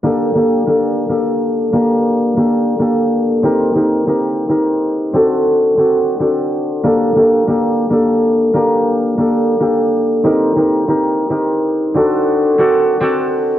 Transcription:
\new Staff \with { instrumentName = "Harp" } { \time 4/4 \key g \minor \tempo 4 = 141 <bes d' g' a'>8 r16 <bes d' g' a'>8 r16 <bes d' g' a'>8. r16 <bes d' g' a'>4~ <bes d' g' a'>16 r16 | <bes d' g' bes'>4~ <bes d' g' bes'>16 r16 <bes d' g' a'>8. r16 <bes d' g' a'>4~ <bes d' g' a'>16 r16 | <c' ees' g' bes'>8 r16 <c' ees' g' bes'>8 r16 <c' ees' g' bes'>8. r16 <c' ees' g' bes'>4~ <c' ees' g' bes'>16 r16 | <c' d' fis' a'>4~ <c' d' fis' a'>16 r16 <c' d' fis' a'>8. r16 <c' d' fis' a'>4~ <c' d' fis' a'>16 r16 |
<bes d' g' a'>8 r16 <bes d' g' a'>8 r16 <bes d' g' a'>8. r16 <bes d' g' a'>4~ <bes d' g' a'>16 r16 | <bes d' g' bes'>4~ <bes d' g' bes'>16 r16 <bes d' g' a'>8. r16 <bes d' g' a'>4~ <bes d' g' a'>16 r16 | <c' ees' g' bes'>8 r16 <c' ees' g' bes'>8 r16 <c' ees' g' bes'>8. r16 <c' ees' g' bes'>4~ <c' ees' g' bes'>16 r16 | <c' d' fis' a'>4~ <c' d' fis' a'>16 r16 <c' d' fis' a'>8. r16 <c' d' fis' a'>4~ <c' d' fis' a'>16 r16 | }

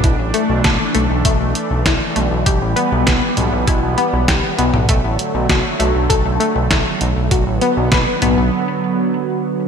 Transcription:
<<
  \new Staff \with { instrumentName = "Synth arpeggio sound" } { \time 4/4 \key d \major \tempo 4 = 99 e'8 a16 r16 a'8 a8 a16 r8. e'8 a16 r16 | g'8 b8 b16 r8. e'8 b16 r16 g'8 b8 | a16 r8. fis'8 a16 r16 a'8 a8 a16 r8. | fis'8 b16 r16 b'8 b8 r2 | }
  \new Staff \with { instrumentName = "Analog synth pad" } { \clef bass \time 4/4 \key d \major << { <a d'>1 | <g b>1 | <fis a>1 | <fis b>1 | } \\ { e1~ | e1 | d1 | d1 | } >> }
  \new Staff \with { instrumentName = "Analog synth bass" } { \clef bass \time 4/4 \key d \major b,,16 a,,16 r16 b,,16 b,,16 r16 b,,16 b,,16 b,,16 b,,16 r16 b,,16 b,,16 r16 b,,16 b,,16 | b,,16 a,,16 r16 b,,16 b,,16 r16 b,,16 b,,16 b,,16 b,,16 r16 b,,16 b,,16 r16 b,,16 b,,16 | b,,16 a,,16 r16 b,,16 b,,16 r16 b,,16 b,,16 b,,16 b,,16 r16 b,,16 b,,16 r16 b,,16 b,,16 | b,,16 a,,16 r16 b,,16 b,,16 r16 b,,16 b,,16 r2 | }
  \new DrumStaff \with { instrumentName = "Drums" } \drummode { \time 4/4 <hh bd>8 hh8 <hh bd sn>8 hh8 <hh bd>8 hh8 <hh bd sn>8 hh8 | <hh bd>8 hh8 <hh bd sn>8 <hh toml>8 <hh bd>8 hh8 <hh bd sn>8 hh16 toml16 | <hh bd>8 hh8 <hh bd sn>8 hh8 <hh bd>8 hh8 <hh bd sn>8 hh8 | <hh bd>8 hh8 <hh bd sn>8 <hh toml>8 r4 r4 | }
>>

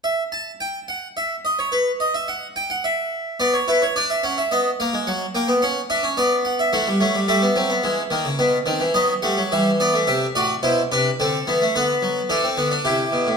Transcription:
<<
  \new Staff \with { instrumentName = "Harpsichord" } { \time 3/4 \key e \minor \tempo 4 = 108 e''8 a''8 g''8 fis''8 e''8 dis''16 cis''16 | b'8 dis''16 e''16 fis''8 g''16 fis''16 e''4 | d''16 cis''16 b'16 cis''16 d''16 e''16 fis''16 e''16 dis''8 eis''8 | fis''8 g''8 fis''8 e''8 d''8 fis''16 e''16 |
fis''4 e''2~ | e''4 dis''8 fis''8 e''8 d''8 | e''8 d''8 c''8 b'8 a'4 | b'4 a'4 g'4 | }
  \new Staff \with { instrumentName = "Harpsichord" } { \time 3/4 \key e \minor << { r2. | r2. | b8 e'8 d'8 cis'8 b8 ais16 gis16 | fis8 ais16 b16 cis'8 d'16 cis'16 b4 |
a16 g16 fis16 g16 a16 b16 c'16 b16 gis8 ais8 | b8 c'8 b8 a8 g8 b16 a16 | c'8 fis'8 e'8 d'8 c'8 b16 a16 | b4 d'16 c'16 b16 d'16 e'4 | } \\ { r2. | r2. | r2. | r2. |
e8 a8 g8 fis8 e8 dis16 cis16 | b,8 dis16 e16 fis8 g16 fis16 e4 | c8 a,8 b,8 c8 d8 e8 | d8 fis8 e8 d8 c8 b,16 a,16 | } >> }
>>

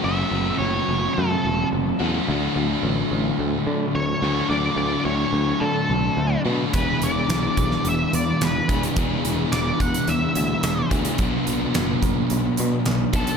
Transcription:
<<
  \new Staff \with { instrumentName = "Lead electric guitar" } { \time 4/4 \key d \lydian \tempo 4 = 108 e''4 cis''4 a'4 r4 | r2. cis''4 | d''4 cis''4 a'4. r8 | b'8 d''4. e''8 d''8 b'8. r16 |
r4 d''8 fis''8 e''4. r8 | r2. r8 a'8 | }
  \new Staff \with { instrumentName = "Overdriven electric guitar" } { \time 4/4 \key d \lydian <fis a cis' fis'>2.~ <fis a cis' fis'>8 <fis a cis' fis'>8 | <d fis a d' fis'>2.~ <d fis a d' fis'>8 <d fis a d' fis'>8 | <d fis a d' fis'>2.~ <d fis a d' fis'>8 <d fis a d' fis'>8 | <e b d' gis'>2.~ <e b d' gis'>8 <e b d' gis'>8 |
<e b d' gis'>2.~ <e b d' gis'>8 <e b d' gis'>8 | <b, fis b d' fis'>2.~ <b, fis b d' fis'>8 <b, fis b d' fis'>8 | }
  \new Staff \with { instrumentName = "Overdriven electric guitar" } { \time 4/4 \key d \lydian <fis, cis fis a cis' fis'>2.~ <fis, cis fis a cis' fis'>8 <fis, cis fis a cis' fis'>8 | <d a d' fis'>2.~ <d a d' fis'>8 <d a d' fis'>8 | <d a d' fis'>2.~ <d a d' fis'>8 <d a d' fis'>8 | <e, b, e gis d' e'>2.~ <e, b, e gis d' e'>8 <e, b, e gis d' e'>8 |
<e, b, e gis d' e'>2.~ <e, b, e gis d' e'>8 <e, b, e gis d' e'>8 | <b, fis b d' fis'>2.~ <b, fis b d' fis'>8 <b, fis b d' fis'>8 | }
  \new Staff \with { instrumentName = "Picked electric bass" } { \clef bass \time 4/4 \key d \lydian fis,,8 fis,,8 fis,,8 fis,,8 fis,8 e,,8 fis,,8 e,8 | d,8 d,8 a,,8 a,,8 d,8 d8 d,8 d,8 | d,8 d,8 d,8 d,8 d8 b,,8 d,8 b,8 | e,,8 e,,8 b,,8 b,,8 e,,8 e,8 e,,8 e,,8 |
e,,8 e,,8 e,,8 e,,8 e,8 d,8 e,,8 d,8 | b,,8 b,,8 fis,,8 fis,,8 b,,8 b,8 b,,8 b,,8 | }
  \new DrumStaff \with { instrumentName = "Drums" } \drummode { \time 4/4 r4 r4 r4 r4 | r4 r4 r4 r4 | r4 r4 r4 r4 | <hh bd>8 hh8 <hh sn>8 <hh bd>16 sn16 hh8 hh8 <hh sn>8 <hh bd>16 hh16 |
<hh bd>8 hh8 <hh sn>8 <hh bd>16 hh16 hh8 hh8 <hh sn>8 <hh bd>16 hh16 | <hh bd>8 hh8 <hh sn>8 <hh bd>8 hh8 hh8 <hh sn>8 <hh bd>16 hh16 | }
>>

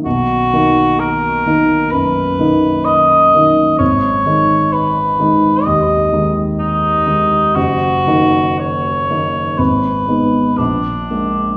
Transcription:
<<
  \new Staff \with { instrumentName = "Cor anglais" } { \time 4/4 \key aes \dorian \tempo 4 = 63 fis'4 ais'4 b'4 dis''4 | des''4 ces''4 ees''8 r8 ees'4 | ges'4 des''4 ces''4 d'4 | }
  \new Staff \with { instrumentName = "Grand piano" } { \clef bass \time 4/4 \key aes \dorian b,,8 <dis ais dis'>4 <dis ais dis'>8 fis,8 <dis ais dis'>4 <dis ais dis'>8 | aes,,8 <ees aes ees'>4 <ees aes ees'>8 ees,8 <ees aes ees'>4 <ees aes ees'>8 | ges,,8 <ees bes ees'>4 <ees bes ees'>8 aes,,8 <aes ces' ees'>8 bes,,8 <aes bes>8 | }
>>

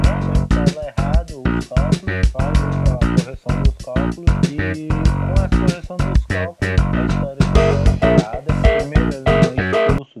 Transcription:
<<
  \new Staff \with { instrumentName = "Clean electric guitar" } { \time 4/4 \key fis \mixolydian \tempo 4 = 96 r1 | r1 | r1 | <gis' ais' e''>16 r8 <gis' ais' e''>16 r8. <gis' ais' e''>16 r8. <gis' ais' e''>16 r8 <gis' ais' e''>16 r16 | }
  \new Staff \with { instrumentName = "Slap bass" } { \clef bass \time 4/4 \key fis \mixolydian fis,,8. ais,,16 r8 fis,,16 r8 ais,,16 r16 fis,,16 r16 fis,16 r16 eis,,16 | fis,,8. ais,,16 r8 fis,,16 r8 ais,,16 r16 fis,,16 r16 fis,16 r16 eis,,16 | fis,,8. ais,,16 r8 fis,,16 r16 fis,16 r16 fis,16 fis,,16 ais,,16 fis,,16 r16 fis,,16 | fis,,8. ais,,16 r8 fis,,16 r8 ais,,16 r16 fis,,16 r16 fis,16 r16 eis,,16 | }
  \new DrumStaff \with { instrumentName = "Drums" } \drummode { \time 4/4 <hh bd>16 sn16 <hh bd>16 <hh bd sn>16 <hh sn>16 hh16 <hh sn>16 <hh bd>16 hh8 <hh sn>16 <hh bd>16 <hh sn>8 <hh bd sn>16 hh16 | <hh bd>16 sn16 <hh bd>16 <hh bd>16 <hh sn>8 hh16 <hh bd>16 hh16 hh16 hh16 <hh bd sn>16 <hh sn>8 hh16 hh16 | <hh bd>8 <hh bd>16 <hh bd sn>16 <hh sn>16 hh16 <hh sn>16 <hh bd>16 hh8 <hh sn>16 <hh bd>16 r16 sn8 sn16 | <cymc bd>16 <hh sn>16 <hh bd>16 hh16 sn8 hho16 <hh bd>16 hh16 <hh bd>16 hh16 <hh sn>16 sn8 hh16 hh16 | }
>>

